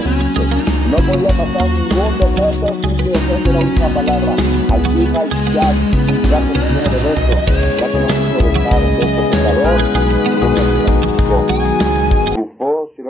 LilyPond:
<<
  \new Staff \with { instrumentName = "Lead electric guitar" } { \time 4/4 \key cis \dorian \tempo 4 = 97 cis'8. dis'8. e'8 fis'4. r8 | r4 dis'8 cis'8 b2 | b8 gis4 b8 cis'8 dis''4. | cis''4 e''4 dis''4 cis''8 b'8~ |
b'4. r4 gis''4. | }
  \new Staff \with { instrumentName = "Tine electric piano" } { \time 4/4 \key cis \dorian <fis ais cis' fis'>4~ <fis ais cis' fis'>16 r16 <fis ais cis' fis'>16 <fis ais cis' fis'>4. r16 <fis b dis' fis'>8~ | <fis b dis' fis'>4 r8 <fis b dis' fis'>4 r16 <fis b dis' fis'>8. <gis b e' gis'>8~ | <gis b e' gis'>4 r8 <gis b e' b'>16 <gis b e' gis'>16 <b cis' dis' fis'>4. r8 | <gis b cis' e' gis'>8 r16 <gis b cis' e' gis'>8 r16 <gis b cis' e' gis'>8 <gis b cis' e' gis'>8 r16 <gis b cis' e' gis'>8 r16 <gis b cis' e' gis'>8 |
<gis b dis' fis' gis'>8 r16 <gis b dis' fis' gis'>8 r16 <gis b dis' fis' gis'>8 <gis b dis' fis' gis'>8 r16 <gis b dis' fis' gis'>8 r16 <gis b dis' fis' gis'>8 | }
  \new Staff \with { instrumentName = "Analog synth pad" } { \clef bass \time 4/4 \key cis \dorian << { r1 | r1 | r1 | <cis e'>1 |
<dis fis fis'>1 | } \\ { r1 | r1 | r1 | <gis b>1~ |
<gis b>1 | } >> }
  \new Staff \with { instrumentName = "Clean electric guitar" } { \clef bass \time 4/4 \key cis \dorian r8 gis16 ais16 cis'16 r8 cis'16 r8 ais16 r16 gis16 r8 fis16 | r8 gis16 b16 cis'16 r8 cis'16 r8 b16 r16 gis16 r8 fis16 | r8 gis16 b16 cis'16 r8 cis'16 r8 b16 r16 gis16 r8 fis16 | cis'16 r16 b16 r16 gis16 r8 fis16 r8 fis16 r16 gis16 r8 gis16 |
gis16 r16 b16 r16 gis16 r8 fis16 r8 fis16 r16 gis16 r8 gis16 | }
  \new Staff \with { instrumentName = "Analog synth bass" } { \clef bass \time 4/4 \key cis \dorian cis,8 cis,8 cis,8 cis8 cis,8 dis,8 cis,8 cis,8~ | cis,8 cis,8 cis,8 cis8 cis,8 b,,8 cis,8 cis,8~ | cis,8 cis,8 cis,8 cis8 b,,8 cis,8 b,,8 b,,8 | cis,8 r16 cis,16 cis,8 cis,8 cis,8 cis,8 dis,8 ais,,8 |
b,,8 r16 b,,16 b,,8 b,,8 b,,8 b,,8 cis,8 gis,,8 | }
  \new DrumStaff \with { instrumentName = "Drums" } \drummode { \time 4/4 hh8 hh8 <hh sn>8 <hh bd>8 <hh bd>8 hh8 <hh sn>8 <hho bd>8 | hh8 hh8 <hh sn>8 <hh bd>8 <hh bd>8 hh8 <hh sn>8 <hho bd>8 | hh8 hh8 <hh sn>8 <hh bd>8 <bd sn>8 tommh16 tommh16 toml8 tomfh16 tomfh16 | <cymc bd>8 hh8 <hh sn tamb>8 <hh bd>8 <hh bd>8 hh8 <hh sn tamb>8 hho8 |
hh8 hh8 <hh sn tamb>8 <hh bd>8 <hh bd>8 hh8 <hh sn tamb>8 <hho bd>8 | }
>>